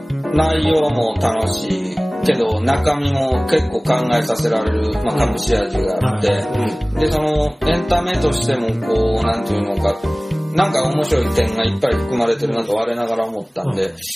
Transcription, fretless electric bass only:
0.10 0.21 C#3 medium
0.36 0.58 D#2 medium
0.63 0.74 F#2 medium
0.75 muted fretless electric bass stroke soft
0.89 1.00 A#2 medium
1.16 1.27 F#2 medium
1.42 1.54 F#2 medium
1.56 muted fretless electric bass stroke soft
1.70 1.92 F#3 medium
1.97 2.08 F#3 medium
2.23 2.35 F#3 medium
2.51 2.73 F#2 medium
2.77 2.88 D#2 medium
2.91 muted fretless electric bass stroke soft
3.05 3.16 G2 medium
3.31 3.42 D#2 medium
3.59 3.70 D#2 medium
3.72 muted fretless electric bass stroke soft
3.85 4.07 D#3 medium
4.12 4.23 D#3 medium
4.39 4.50 D#3 medium
4.67 4.88 D#2 medium
4.93 5.04 G#1 medium
5.07 muted fretless electric bass stroke soft
5.19 5.30 B1 medium
5.46 5.58 G#1 medium
5.73 5.84 G#1 medium
5.88 muted fretless electric bass stroke soft
6.01 6.22 G#2 medium
6.28 6.39 G#2 medium
6.54 6.65 G#2 medium
6.81 7.03 G#1 medium
7.08 7.19 F1 medium
7.22 muted fretless electric bass stroke soft
7.35 7.46 G#1 medium
7.61 7.73 F1 medium
7.88 8.00 F1 medium
8.02 muted fretless electric bass stroke soft
8.14 8.36 A#1 medium
8.41 8.53 A#2 medium
8.68 8.80 A#2 medium
8.95 9.17 A#1 medium
9.21 9.33 D#2 medium
9.36 muted fretless electric bass stroke soft
9.49 9.61 G2 medium
9.77 9.88 D#2 medium
10.04 10.15 D#2 medium
10.17 muted fretless electric bass stroke soft
10.31 10.53 D#3 medium
10.58 10.69 D#3 medium
10.84 10.95 D#3 medium
11.11 11.33 D#2 medium
11.38 11.49 D#2 medium
11.52 muted fretless electric bass stroke soft
11.64 11.76 G2 medium
11.92 12.03 D#2 medium

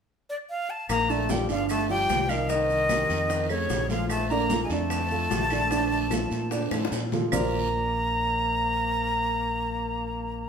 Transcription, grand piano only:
1.10 1.26 D3 medium
1.10 1.26 D4 medium
1.10 1.27 D5 medium
1.30 1.46 F3 medium
1.30 1.46 F4 medium
1.30 1.46 A4 medium
1.50 1.82 D3 medium
1.50 1.82 D4 medium
1.50 1.83 D5 medium
1.89 2.22 F3 medium
1.89 2.22 F4 medium
1.89 2.23 G4 medium
2.30 2.46 D#3 medium
2.30 2.46 D#4 medium
2.30 2.46 D#5 medium
2.50 2.83 D#3 medium
2.50 2.83 D#4 medium
2.50 2.83 D#5 medium
2.90 3.23 G3 medium
2.90 3.23 G4 medium
2.90 3.23 A#4 medium
3.30 3.46 D#3 medium
3.30 3.47 D#4 medium
3.30 3.47 D#5 medium
3.50 3.83 A3 medium
3.50 3.83 A4 medium
3.50 3.83 C#5 medium
3.90 4.23 F3 medium
3.90 4.23 F4 medium
3.90 4.24 A4 medium
4.31 4.47 D3 medium
4.31 4.47 D4 medium
4.31 4.47 D5 medium
4.51 4.67 F3 medium
4.51 4.68 F4 medium
4.51 4.68 A4 medium
4.71 5.04 D3 medium
4.71 5.04 D4 medium
4.71 5.04 D5 medium
5.12 5.44 F3 medium
5.12 5.44 F4 medium
5.12 5.44 A4 medium
5.52 5.68 D3 medium
5.52 5.68 D4 medium
5.52 5.68 D5 medium
5.72 6.05 D3 medium
5.72 6.05 D4 medium
5.72 6.05 D5 medium
6.12 6.45 F3 medium
6.12 6.45 F4 medium
6.12 6.45 A4 medium
6.51 6.68 D3 medium
6.51 6.68 D4 medium
6.51 6.69 D5 medium
6.73 7.05 F3 medium
6.73 7.05 F4 medium
6.73 7.06 A4 medium
7.13 7.29 F3 medium
7.13 7.29 F4 medium
7.13 7.30 A4 medium
7.32 10.49 A#3 medium
7.32 10.49 F4 medium
7.32 10.49 A#4 medium
7.32 10.49 C5 medium
7.32 10.49 D5 medium

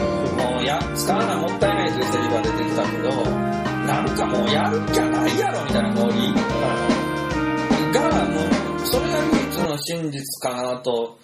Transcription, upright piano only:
0.00 0.62 D#3 medium
0.00 0.60 G3 medium
0.00 0.60 D4 medium
0.00 0.60 F4 medium
0.00 0.60 D5 medium
1.07 1.49 D#3 medium
1.07 1.49 G3 medium
1.07 1.49 F4 medium
1.07 1.49 D5 medium
1.61 2.25 C3 medium
1.61 2.24 E3 medium
1.61 2.23 A#3 medium
1.61 2.24 G#4 medium
1.61 2.24 C5 medium
2.70 3.12 E3 medium
2.70 3.12 A#3 medium
2.70 3.12 G#4 medium
2.70 3.12 A#4 medium
3.25 3.88 C3 medium
3.25 3.87 G#3 medium
3.25 3.87 F4 medium
3.25 3.87 G4 medium
3.25 3.87 D#5 medium
4.33 4.75 G#3 medium
4.33 4.75 F4 medium
4.33 4.75 G4 medium
4.33 4.75 D#5 medium
4.87 5.51 A#2 medium
4.87 5.49 A#3 medium
4.87 5.49 D#4 medium
4.87 4.94 F4 soft
4.87 5.49 D#5 medium
4.92 5.52 G4 medium
5.68 6.32 A#2 medium
5.68 5.90 G#3 medium
5.68 5.90 D4 medium
5.68 5.90 G4 medium
5.68 5.90 C5 medium
5.95 6.37 G#3 medium
5.95 6.37 D4 medium
5.95 6.37 G4 medium
5.95 6.37 C5 medium
6.50 7.13 C3 medium
6.50 7.11 A#3 medium
6.50 7.11 D#4 medium
6.50 7.11 F4 medium
6.50 7.11 D5 medium
7.97 8.07 A#3 medium
7.97 8.07 D#4 medium
7.97 8.07 F4 medium
7.97 8.07 D5 medium
8.11 8.74 D#3 medium
8.11 8.72 G3 medium
8.11 8.73 D4 medium
8.11 8.73 F4 medium
8.11 8.73 D5 medium
9.58 9.65 G3 medium
9.58 9.65 D#4 medium
9.58 9.65 F4 medium
9.58 9.65 A#4 medium

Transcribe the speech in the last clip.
もうや使わなもったいないというセリフが出てきたけどなんかもうやるっきゃないやろみたいなノリはいがもうそれが唯一の真実かなと。